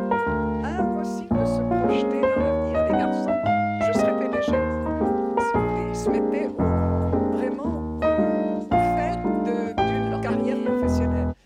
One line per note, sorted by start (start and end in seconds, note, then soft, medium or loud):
0.00 0.12 G3 medium
0.00 0.12 A#3 soft
0.00 0.12 F4 medium
0.11 0.60 A#4 medium
0.26 0.72 D2 medium
0.78 1.17 G3 medium
0.78 1.17 A#3 soft
0.78 1.17 F4 medium
1.31 1.77 A#1 medium
1.31 1.77 A#2 medium
1.35 1.69 C#5 medium
1.71 1.85 F4 medium
1.83 2.22 G#3 medium
1.83 2.22 A#3 soft
1.83 2.22 C4 soft
1.83 2.22 C#4 medium
1.89 2.22 G#4 medium
2.23 2.38 C5 loud
2.36 2.83 D#2 medium
2.40 2.74 C#5 medium
2.75 2.90 D#5 medium
2.89 3.28 G3 soft
2.89 3.28 B3 soft
2.89 3.28 C#4 soft
2.89 3.28 D#4 medium
2.93 3.27 F#5 medium
3.28 3.43 E5 medium
3.43 3.89 G#2 medium
3.43 3.80 F5 medium
3.81 3.96 E5 medium
3.95 4.33 G#3 medium
3.95 4.33 A#3 soft
3.95 4.33 C4 soft
3.95 4.33 G4 medium
3.99 4.33 D#5 medium
4.33 4.48 D5 medium
4.48 4.94 D#2 medium
4.53 4.86 C5 medium
4.86 5.01 D#4 medium
5.00 5.39 G#3 medium
5.00 5.39 A#3 medium
5.00 5.39 C4 soft
5.00 5.03 G4 medium
5.04 5.38 G4 medium
5.37 5.53 A#4 medium
5.54 6.00 A#1 medium
5.54 6.40 G#4 medium
6.06 6.44 G#3 medium
6.06 6.45 A#3 soft
6.06 6.45 C4 soft
6.06 6.45 D4 soft
6.06 6.45 G4 medium
6.59 7.05 F1 medium
6.59 7.06 F2 medium
7.12 7.51 G#3 medium
7.12 7.50 A#3 soft
7.12 7.51 C4 medium
7.12 7.51 D4 soft
7.12 7.51 G4 medium
7.65 8.11 D#2 medium
8.02 8.16 D#4 medium
8.02 8.51 D#5 medium
8.18 8.56 G3 soft
8.18 8.56 A3 soft
8.18 8.56 D4 soft
8.18 8.56 D#4 soft
8.18 8.56 F4 soft
8.71 9.17 A#1 medium
8.71 9.23 F4 medium
8.71 9.80 F5 medium
9.24 9.62 G3 soft
9.24 9.62 A3 soft
9.24 9.62 D4 soft
9.24 9.62 D#4 soft
9.24 9.62 F4 medium
9.77 10.23 A1 soft
9.77 10.28 G4 medium
9.77 10.62 G5 loud
10.29 10.67 A3 soft
10.29 10.67 B3 soft
10.29 10.67 C#4 soft
10.29 10.68 G4 soft
10.66 11.33 B3 medium
10.66 11.35 B4 medium
10.82 11.28 E1 medium